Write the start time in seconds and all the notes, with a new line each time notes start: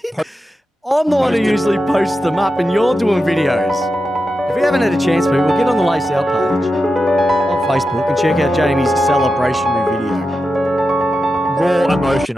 1.07 F#2
1.19 C#3
1.30 C#4
1.42 F#4
1.54 A4
1.65 C#5
1.77 F#5
1.88 A5
1.98 F#5
2.10 A5
2.23 F#5
2.34 A5
2.46 F#5
2.57 C#5
2.68 A4
2.80 F#4
2.91 F#2
3.03 F#3
3.15 D4
3.26 F#4
3.37 B4
3.48 D5
3.58 F#5
3.70 B5
3.81 F#5
3.94 B5
4.05 F#5
4.15 B5
4.27 F#5
4.39 D5
4.50 B4
4.60 F#4
4.70 F#2
4.82 C#3
4.93 C#4
5.04 F#4
5.16 A4
5.26 C#5
5.38 F#5
5.49 A5
5.59 F#5
5.69 A5
5.82 F#5
5.93 A5
6.05 F#5
6.17 C#5
6.27 A4
6.39 F#4
6.50 F#2
6.62 F#3
6.73 D4
6.84 G#4
6.96 B4
7.07 D5
7.18 G#5
7.29 B5
7.40 G#5
7.52 B5
7.63 G#5
7.75 B5
7.87 G#5
7.98 D5
8.08 B4
8.18 G#4
8.30 F2
8.41 F3
8.52 C#4
8.64 G#4
8.74 C#5
8.86 G#4
8.97 G#5
9.08 C#6
9.19 G#5
9.31 C#6
9.43 G#5
9.54 C#6
9.66 G#5
9.76 C#5
9.87 G#4
9.97 C#4
10.09 F#2
10.21 C#3
10.33 C#4
10.43 A4
10.55 C#5
10.66 A4
10.78 A5
10.89 C#6
11.01 A5
11.13 C#6
11.23 A5
11.34 C#6
11.45 A5
11.57 C#5
11.67 A4
11.79 C#4
11.88 B1
12.00 F#2
12.12 D4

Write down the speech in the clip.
did. I'm the one who usually posts them up, and you're doing videos. If you haven't had a chance, people, get on the Lace Out page on Facebook and check out Jamie's celebrationary video. Raw emotion.